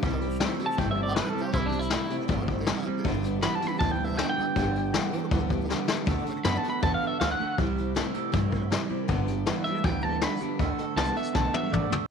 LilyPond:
<<
  \new Staff \with { instrumentName = "Clean electric guitar" } { \time 4/4 \key g \major \tempo 4 = 159 r4 \tuplet 3/2 { r4 a''8 g''8 e''8 d''8 b'8 a'8 g'8 } | \tuplet 3/2 { e'8 d'8 e'8~ } e'8 r2 r8 | r4 \tuplet 3/2 { b''8 a''8 b''8 a''8 g''8 e''8 g''8 g''4~ } | g''2~ g''8 r4. |
r4 \tuplet 3/2 { b''8 a''8 b''8 a''8 f''8 e''8 f''8 fis''4 } | r1 | r4. e''8 g''8 a''8 b''4~ | b''4 a''8 e''8 a''8 e''8 d''8 r8 | }
  \new Staff \with { instrumentName = "Steel-string acoustic guitar" } { \time 4/4 \key g \major <c g c' e' g'>8 <c' e' g'>8 <g c' e' g'>8 <c' e' g'>8 <c g c' e' g'>8 <c' e' g'>8 <g e' g'>8 <c' e' g'>8 | <c g c' e' g'>8 <c' e' g'>8 <g c' e' g'>8 <c' e' g'>8 <c g c' e' g'>8 <c' e' g'>8 <g c' e' g'>8 <c' e' g'>8 | <g, d g b d' g'>8 <g b d' g'>8 <g b d' g'>8 <g b d' g'>8 <g, d g b d' g'>8 <g b d' g'>8 <g b d' g'>8 <g b d' g'>8 | <g, d g b d' g'>8 <g b d' g'>8 <g b d' g'>8 <g b d' g'>8 <g, d g b d' g'>8 <g b d' g'>8 <g b d' g'>8 <g b d' g'>8 |
<d a d' fis' a'>8 <d' fis' a'>8 <a d' fis' a'>8 <d' fis' a'>8 <d a d' fis' a'>8 <d' fis' a'>8 <a d' fis' a'>8 <d' fis' a'>8 | <c g c' e' g'>8 <c' e' g'>8 <g c' e' g'>8 <c' e' g'>8 <c g c' e' g'>8 <c' e' g'>8 <g c' e' g'>8 <c' e' g'>8 | <g, d g b d' g'>8 <g b d' g'>8 <g b d' g'>8 <g b d' g'>8 <g, d g b d' g'>8 <g b d' g'>8 <g b d' g'>8 <g b d' g'>8 | <d a d' fis' a'>8 <d' fis' a'>8 <a d' fis'>8 <d' fis' a'>8 <d a d' fis' a'>8 <d' fis' a'>8 <a d' fis' a'>8 <d' fis' a'>8 | }
  \new Staff \with { instrumentName = "Clean electric guitar" } { \clef bass \time 4/4 \key g \major <c g>4 <c a>8 <c a>8 <c a>4 <c g>8 <c g>8 | <c g>4 <c a>8 <c a>8 <c a>4 <c g>8 <c g>8 | <g, d>4 <g, e>8 <g, e>8 <g, e>4 <g, d>8 <g, d>8 | <g, d>4 <g, e>8 <g, e>8 <g, e>4 <g, d>8 <g, d>8 |
<d a>4 <d b>8 <d b>8 <d b>4 <d a>8 <d a>8 | <c g>4 <c a>8 <c a>8 <c a>4 <c g>8 <c g>8 | <g, d>4 <g, e>8 <g, e>8 <g, e>4 <g, d>8 <g, d>8 | <d a>4 <d b>8 <d b>8 <d b>4 <d a>8 <d a>8 | }
  \new Staff \with { instrumentName = "Upright bass" } { \clef bass \time 4/4 \key g \major c,4. r8 g,,4. r8 | c,4. r8 g,,4. r8 | g,,4. r8 d,4. r8 | g,,4. r8 d,4. r8 |
d,8 r8 fis,8 r8 e,8 r8 d,8 r8 | c,4. r8 g,4. r8 | g,,4. r8 d,4. r8 | d,8 r8 c,8 r8 b,,8 r8 a,,8 r8 | }
  \new DrumStaff \with { instrumentName = "Drums" } \drummode { \time 4/4 <hh bd>8 hh8 <hh sn>8 hh8 <hh bd>4 <hh sn>4 | <hh bd>8 hh8 <hh sn>8 hh8 <hh bd>8 bd8 <hh sn>4 | <hh bd>8 hh8 <hh sn>8 hh8 <hh bd>4 sn4 | <hh bd>8 hh8 <hh sn>8 hh8 <hh bd>8 bd8 sn8 sn8 |
<hh bd>8 hh8 <hh sn>8 hh8 <hh bd>4 <hh sn>4 | <hh bd>8 hh8 <hh sn>8 hh8 <hh bd>8 bd8 <hh sn>4 | <hh bd>8 hh8 <hh sn>8 hh8 <hh bd>4 <hh sn>4 | <hh bd>8 hh8 <hh sn>8 hh8 <bd sn>8 tommh8 toml8 tomfh8 | }
>>